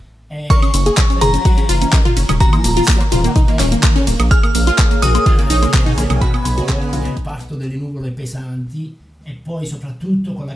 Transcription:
0.50 A#4 C#6, kick, closed hi-hat, ride, shaker
0.62 C#4, closed hi-hat, high woodblock, shaker
0.74 F#1 C#4, open hi-hat, ride, high woodblock, shaker
0.86 G#4, closed hi-hat, high conga, shaker
0.97 C#4, kick, clap, closed hi-hat, ride, shaker
1.10 C#4, closed hi-hat, shaker
1.21 F#1 G#4 A#5, open hi-hat, mid tom, ride, high woodblock, shaker
1.34 C#4, closed hi-hat, shaker
1.45 F#4, kick, closed hi-hat, ride, shaker
1.58 C#4, closed hi-hat, shaker
1.69 F#1 F4, open hi-hat, ride, high woodblock, shaker
1.81 C#4, closed hi-hat, high conga, shaker
1.93 C#4, kick, clap, closed hi-hat, ride, shaker
2.05 F4, closed hi-hat, mid tom, high woodblock, shaker
2.17 F#1 C#4, open hi-hat, ride, shaker
2.29 D#1 C#4, closed hi-hat, mid tom, high woodblock, shaker
2.40 F#4 A#5, kick, closed hi-hat, ride, shaker
2.53 A#3, closed hi-hat, high woodblock, shaker
2.64 D#1 A#3, open hi-hat, ride, shaker
2.77 F4, closed hi-hat, high conga, shaker
2.88 A#3, kick, clap, closed hi-hat, ride, shaker
3.01 A#3, closed hi-hat, high woodblock, shaker
3.12 D#1 F4, open hi-hat, mid tom, ride, shaker
3.24 A#3, closed hi-hat, shaker
3.36 D#4, kick, closed hi-hat, ride, high woodblock, shaker
3.48 A#3, closed hi-hat, shaker
3.59 D#1 C#4, clap, open hi-hat, ride, shaker
3.72 A#3, closed hi-hat, high conga, shaker
3.83 kick, clap, closed hi-hat, ride, high woodblock, shaker
3.96 C#4, closed hi-hat, shaker
4.07 D#1 A#3, open hi-hat, ride, shaker
4.19 A#1 A#3, closed hi-hat, high woodblock, shaker
4.31 G#4 A#4 C#5 G#5 F6, kick, closed hi-hat, ride, high woodblock, shaker
4.43 A#3, closed hi-hat, high woodblock, shaker
4.55 A#1 A#3, open hi-hat, ride, shaker
4.67 F4, closed hi-hat, high conga, high woodblock, shaker
4.78 A#3, kick, clap, closed hi-hat, ride, shaker
4.91 A#3, closed hi-hat, shaker
5.02 A#1 F#4 D#6, open hi-hat, mid tom, ride, shaker
5.15 A#3, closed hi-hat, high woodblock, shaker
5.26 F4, kick, closed hi-hat, ride, shaker
5.39 A#3, closed hi-hat, shaker
5.50 A#1 D#4, open hi-hat, ride, shaker
5.62 A#3, closed hi-hat, high conga, high woodblock, shaker
5.74 A#3, kick, clap, closed hi-hat, ride, shaker
5.86 D#4, closed hi-hat, mid tom, shaker
5.98 A#1 A#3, open hi-hat, ride, high woodblock, shaker
6.10 B1 A#3, closed hi-hat, mid tom, high woodblock, shaker
6.21 B3 F#4 B4 D#5 F#5 B5, kick, closed hi-hat, ride, shaker
6.34 B3, closed hi-hat, high woodblock, shaker
6.45 B1 B3, open hi-hat, ride, high woodblock, shaker
6.58 F#4, closed hi-hat, high conga, shaker
6.69 B3, kick, clap, closed hi-hat, ride, shaker
6.81 B3, closed hi-hat, shaker
6.93 B1 F4, open hi-hat, mid tom, ride, high woodblock, shaker
7.05 B3, closed hi-hat, shaker
7.17 D#4, kick, closed hi-hat, ride, shaker
7.29 B3, closed hi-hat, high woodblock, shaker
7.40 B1 B3, clap, open hi-hat, ride, shaker
7.53 B3, closed hi-hat, high conga, shaker
7.64 B3, kick, clap, closed hi-hat, ride, shaker
7.77 B3, closed hi-hat, high woodblock, shaker
7.88 B1 B3, open hi-hat, ride, shaker
8.00 F#1 B3, closed hi-hat, high woodblock, shaker

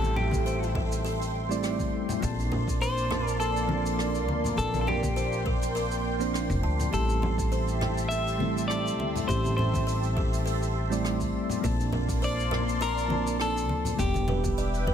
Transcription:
Already playing: A1 G3 A3 C4 E4 A4 E5 G5 C6, downlifter
0.02 open hi-hat, high conga, shaker
0.16 G4 A4, muted conga, low conga
0.31 kick, open hi-hat, high conga, shaker
0.46 C5, open hi-hat, shaker
0.62 open hi-hat, shaker
0.75 A4, kick, low conga
0.92 open hi-hat, shaker
1.05 A4, open hi-hat, shaker
1.21 open hi-hat, shaker
1.49 G3 A3 C4 E4 D5, open hi-hat, shaker
1.62 G3 A3 C4 E4 D5, cross-stick, open hi-hat, shaker
1.79 kick, open hi-hat, high conga, shaker
2.09 open hi-hat, low conga, shaker
2.20 A#1 F3 A#3 C4 D4 A4 D5 A5, kick, open hi-hat, shaker
2.24 A5
2.38 open hi-hat, shaker
2.52 A#4, muted conga, low conga
2.67 kick, open hi-hat, shaker
2.81 C5, open hi-hat, shaker
2.97 open hi-hat, shaker
3.11 A#4, cross-stick, muted conga, low conga
3.28 A#4, open hi-hat, shaker
3.40 A4 A#4, open hi-hat, shaker
3.56 open hi-hat, shaker
3.67 F3 A#3 C4 D4, high conga
3.71 A5
3.86 open hi-hat, shaker
3.99 cross-stick, open hi-hat, shaker
4.15 open hi-hat, shaker
4.29 D2, muted conga
4.44 open hi-hat, low conga, shaker
4.55 A#1 F3 A#3 C4 D4 A4 G5, kick, open hi-hat, shaker
4.73 open hi-hat, high conga, shaker
4.81 A4
4.87 G4 A#4, muted conga, low conga
5.03 kick, open hi-hat, high conga, shaker
5.16 C5, open hi-hat, shaker
5.32 open hi-hat, shaker
5.46 A#4, kick, low conga
5.61 open hi-hat, shaker
5.74 A#4, open hi-hat, shaker
5.91 open hi-hat, shaker
6.19 F3 A#3 C4 D4 C5, open hi-hat, shaker
6.33 F3 A#3 C4 D4 C5, cross-stick, open hi-hat, shaker
6.50 F1, kick, open hi-hat, high conga, shaker
6.63 D2 A5
6.79 open hi-hat, low conga, shaker
6.90 A1 G3 A3 C4 E4 G4 A4 E5 A5, kick, open hi-hat, shaker
7.09 open hi-hat, shaker
7.22 A4, muted conga, low conga
7.38 kick, open hi-hat, shaker
7.51 C5, open hi-hat, shaker
7.67 open hi-hat, shaker
7.81 A4, cross-stick, muted conga, low conga
7.97 open hi-hat, shaker
8.09 A4 E5, open hi-hat, shaker
8.27 open hi-hat, shaker
8.38 G3 A3 C4 E4, high conga
8.42 A4
8.56 open hi-hat, shaker
8.68 D5, cross-stick, open hi-hat, shaker
8.85 open hi-hat, shaker
8.99 D2, muted conga
9.15 open hi-hat, low conga, shaker
9.26 A1 G3 A3 C4 E4 G4 C5, kick, open hi-hat, shaker
9.30 A4
9.44 open hi-hat, high conga, shaker
9.57 A4 C5, muted conga, low conga
9.73 kick, open hi-hat, high conga, shaker
9.87 C5, open hi-hat, shaker
10.03 open hi-hat, shaker
10.17 A4, kick, low conga
10.33 open hi-hat, shaker
10.46 A4, open hi-hat, shaker
10.62 open hi-hat, shaker
10.90 G3 A3 C4 E4 D5, open hi-hat, shaker
11.03 G3 A3 C4 E4 D5, cross-stick, open hi-hat, shaker
11.20 kick, open hi-hat, high conga, shaker
11.50 open hi-hat, low conga, shaker
11.61 A#1 F3 A#3 C4 D4 A4, kick, open hi-hat, shaker
11.65 D5 A5 C6
11.79 open hi-hat, shaker
11.92 A#4, muted conga, low conga
12.09 kick, open hi-hat, shaker
12.22 C5 D5, open hi-hat, shaker
12.38 open hi-hat, shaker
12.51 A#4, cross-stick, muted conga, low conga
12.68 open hi-hat, shaker
12.81 A#4, open hi-hat, shaker
12.97 open hi-hat, shaker
13.08 F3 A#3 C4 D4, high conga
13.12 A5
13.26 open hi-hat, shaker
13.39 A4, cross-stick, open hi-hat, shaker
13.56 open hi-hat, shaker
13.69 D2, muted conga
13.85 open hi-hat, low conga, shaker
13.97 E1 E3 G3 B3 D4 G4 B4 E5 G5 D6, kick, open hi-hat, shaker
14.01 G4
14.14 open hi-hat, high conga, shaker
14.28 B4, muted conga, low conga
14.44 kick, open hi-hat, high conga, shaker
14.58 D5, open hi-hat, shaker
14.73 open hi-hat, shaker
14.87 B4, kick, muted conga, low conga

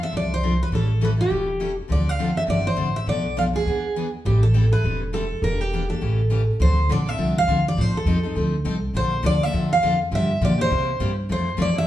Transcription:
0.00 C4 D4 A4 E5
0.12 C2 F3 C4 D4 A4
0.17 D5
0.34 C5
0.43 F3 C4 D4 A4
0.63 B4
0.72 A1 E3 G3 C#4 E4 A4
1.01 E3 G3 C#4 E4 A4 B4
1.17 C#4 E4 A4
1.21 G4
1.30 E1 E3 G3 C#4 E4 A4
1.60 E3 G3 C#4 E4 A4
1.88 D2 D3 F3 C4 D4 A4
1.92 D5
2.09 F5
2.19 D3 F3 C4 D4 A4
2.35 C4 D4 A4 E5
2.47 G1 D3 F3 C4 D4 A4 D5
2.67 C5
2.76 A1 D3 F3 C4 D4 A4
2.96 E5
3.06 B1 B2 F3 A3 D4 A4 D5
3.37 B2 F3 A3 D4 A4 F5
3.53 A3 D4 G#4 A4
3.66 E2 E3 B3 D4 G#4
3.96 E3 B3 D4 G#4
4.25 A1 E3 G3 C4 E4 G4 A4
4.43 A4
4.54 E3 G3 C4 E4 A4
4.72 C4 E4 A4 B4
4.84 E1 E3 G3 C4 E4 A4
5.13 E3 G3 C4 E4 A4
5.42 E1 E3 A#3 D4 G4 A#4
5.61 G4
5.73 E3 A#3 D4 G4
5.89 A#3 D4 G4 A4
6.01 A1 C#3 E3 A3 C#4 G4
6.30 C#3 E3 A3 C#4 G4
6.60 D2 D3 F3 C4 D4 A4 C5
6.89 A#1 D3 F3 C4 D4 A4 D5
7.06 C4 D4 A4 E5
7.18 C2 D3 F3 C4 D4 A4
7.38 F5
7.47 D2 D3 F3 C4 D4 A4
7.68 D5
7.77 A2 F3 C4 D#4 A4 C5
7.93 A4, muted upright bass stroke
8.05 F2 F3 C4 D#4 A4
8.23 C4 D#4 A4
8.35 D2 F3 C4 D#4 A4
8.64 C2 F3 C4 D#4 A4
8.94 A#1 D3 F3 A#3 D4 A4 C5
9.23 D2 D3 F3 A#3 D4 A4 D5
9.41 A#3 D4 A4 E5
9.53 E2 D3 F3 A#3 D4 A4
9.73 F5
9.82 F2 D3 F3 A#3 D4 A4
10.11 G2 D3 F3 A#3 D4 G4 E5
10.41 A#2 D3 F3 A#3 D4 G4 D5
10.58 A#3 D4 G4 C5
10.70 C3 G3 A#3 E4 G4
11.00 G2 C3 G3 A#3 E4 G4
11.29 F2 F3 A3 C4 E4 A4 C5
11.57 E2 F3 A3 C4 E4 A4
11.62 D5
11.73 C4 E4 A4
11.78 E5

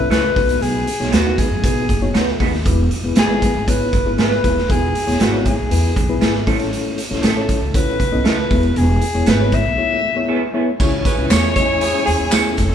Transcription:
Already playing: E4 B4
0.00 C#4 A4 E5
0.10 C#2 C#4 E4 A4 B4 C#5, snare, closed hi-hat
0.36 B1 B3 D#4 F#4 B4, kick, open hi-hat
0.49 closed hi-hat
0.61 B1 G#4, closed hi-hat
0.87 closed hi-hat
1.00 B1 B3 D#4 F#4 C#5, snare
1.12 D#2 B3 D#4 F#4 B4, snare, closed hi-hat
1.26 B3 D#4 F#4 B4
1.38 G#4, kick, closed hi-hat
1.51 F#2
1.63 B2 B3 D#4 F#4 B4, kick, closed hi-hat
1.89 F#1, kick, closed hi-hat
2.02 B3 D#4 F#4 C#5
2.14 D2 B3 D#4 F#4 B4, snare, closed hi-hat
2.28 snare
2.40 D#2 B3 D#4 F#4 G#4 B4, kick, open hi-hat
2.54 snare
2.65 E1 B3 E4 G#4 B4, kick, closed hi-hat
2.91 closed hi-hat
3.04 E1 B3 E4 G#4 B4
3.16 G#1 B3 E4 G#4 B4, snare, closed hi-hat
3.30 B3 E4 G#4 B4
3.42 kick, closed hi-hat
3.55 G#1
3.68 B3 E4 G#4 B4 C#5, kick, closed hi-hat
3.93 F#1, kick, closed hi-hat
4.05 G#1 B3 E4 G#4 B4
4.18 G#1 B3 E4 G#4 B4, snare, closed hi-hat
4.32 snare
4.43 D#1 B3 E4 G#4 B4, kick, closed hi-hat
4.58 snare
4.69 E1 B3 E4 G#4 B4, kick, closed hi-hat
4.95 closed hi-hat
5.07 E1 B3 E4 G#4 C#5, snare, closed hi-hat
5.20 G#1 B3 E4 F#4 G#4 B4, snare, closed hi-hat
5.33 B3 E4 G#4 C#5
5.46 G#4, kick, closed hi-hat
5.58 B1
5.71 E2 B3 E4 G#4 B4, closed hi-hat
5.96 B1, kick, closed hi-hat
6.09 B3 E4 G#4 B4
6.21 G#1 B3 E4 G#4 B4, snare, closed hi-hat
6.35 snare
6.46 A1 A3 C#4 E4 A4 C5, kick, open hi-hat
6.54 C#5
6.60 snare, closed hi-hat
6.73 closed hi-hat
6.98 closed hi-hat
7.10 A1 C#4 E4 A4 C#5, snare
7.22 A1 A3 C#4 E4 A4, snare, closed hi-hat
7.37 C#4 E4 A4 C#5
7.49 kick, closed hi-hat
7.61 C#2
7.74 C#4 E4 A4 B4 C#5, kick, closed hi-hat
7.99 C#2, kick, closed hi-hat
8.12 B1 C#4 E4 A4 D#5
8.24 C#2 A3 C#4 E4 A4 B4, snare, closed hi-hat
8.50 E1 B3 E4 G#4 A4, kick, open hi-hat
8.57 B4
8.63 closed hi-hat
8.76 E1 G#4, closed hi-hat
9.01 closed hi-hat
9.14 E1 B3 E4 G#4 C#5
9.26 G#1 B3 E4 G#4 B4, snare, closed hi-hat
9.40 B3 E4 G#4 C#5
9.52 E5, kick, closed hi-hat
9.65 B1
9.78 B3 E4 G#4 C#5
10.16 B3 E4 G#4 C#5
10.28 B3 E4 G#4 B4 G#5
10.54 B3 E4 G#4 B4 C#5 E5
10.79 C#2 E3 G#3 C#4 E4 G#4 C#5 G#5, kick, crash, tambourine
11.05 E4 G#4 B4 C#5, kick, closed hi-hat, tambourine
11.17 C#2 C#4 E4 G#4 C#5
11.30 E2 C#4 E4 G#4 C#5, snare, clap, closed hi-hat, tambourine
11.56 C#4 E4 G#4 C#5 D#5, kick, closed hi-hat, tambourine
11.68 E2
11.81 E4 G#4 C#5, closed hi-hat, tambourine
11.94 C#4 E4 G#4 C#5
12.06 D#2 G#4, closed hi-hat, tambourine
12.20 E2
12.32 E2 C#4 E4 G#4 C#5, snare, clap, closed hi-hat, tambourine
12.45 C#4 E4 G#4 C#5
12.57 F1 A4, kick, closed hi-hat, tambourine
12.72 snare

